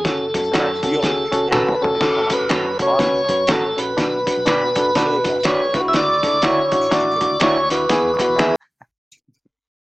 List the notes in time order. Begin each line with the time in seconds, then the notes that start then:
0.05 F#1 C#4 F#4 A4, kick, snare, closed hi-hat
0.34 F#2 C#4 F#4 A4, kick, closed hi-hat
0.53 F#2 C#4 F#4 A4 C#5, finger snap, snare, closed hi-hat
0.83 C#2 C#4 F#4 A4, kick, closed hi-hat
1.03 C#4 F#4 G#4, kick, snare, closed hi-hat
1.32 C#2 C#4 F#4 A4 F#5, kick, closed hi-hat
1.51 C#4 F#4 A4 B4 C#5 A5, finger snap, snare
1.68 mid tom
1.75 B4
1.81 F1 C#4 F#4 A4, floor tom
2.00 F#1 C#4 F#4 A4, kick, snare, crash
2.30 C#4 F#4 A4 B4, kick, closed hi-hat
2.40 F#1
2.49 F#2 C#4 F#4 A4 B4 C#5, finger snap, snare, closed hi-hat
2.79 C#2 C#4 F#4 A4 C#5, kick, closed hi-hat
2.99 C#2 C#4 F#4 B4, kick, snare, closed hi-hat
3.28 F#2 C#4 F#4 B4, kick, closed hi-hat
3.47 A1 C#4 F#4 A4 C#5, finger snap, snare, closed hi-hat
3.77 A#1 C#4 F#4 B4, closed hi-hat
3.97 B1 D4 F#4 B4, kick, snare, closed hi-hat
4.26 D4 F#4 B4, kick, closed hi-hat
4.37 B1
4.46 B2 D4 F#4 B4 D5, finger snap, snare, closed hi-hat
4.75 F#1 D4 F#4 A4, kick, closed hi-hat
4.95 B2 D4 F#4 B4, kick, snare, closed hi-hat
5.24 F#1 D4 F#4 B4, kick, closed hi-hat
5.43 D4 F#4 B4 C#5 D5 C#6, finger snap, snare, closed hi-hat
5.73 D2 D4 E4 F4 B4 B5, kick, snare, closed hi-hat
5.80 F#4
5.85 C#2 E5
5.89 E6
5.93 D2 D5 D6, snare, closed hi-hat
6.23 D4 E4 A4, kick, closed hi-hat
6.33 D2
6.42 D3 D4 E4 F#4 C#5 D5 C#6, finger snap, snare, closed hi-hat
6.72 A1 D4 E4 F#4, kick, closed hi-hat
6.91 A1 D4 E4 F#4 D5 D6, kick, snare, closed hi-hat
7.21 D4 E4 F#4, kick, closed hi-hat
7.31 D2
7.40 D2 D4 E4 F#4 C#5 D5 C#6, finger snap, snare, closed hi-hat
7.70 D#2 D4 E4 F#4 B4 B5, snare, closed hi-hat
7.89 E2 B3 E4 G#4, kick, snare, closed hi-hat
8.19 B3 E4 F#4, kick, closed hi-hat
8.28 E2
8.38 E3 B3 E4 G#4 B4 E5, finger snap, snare, closed hi-hat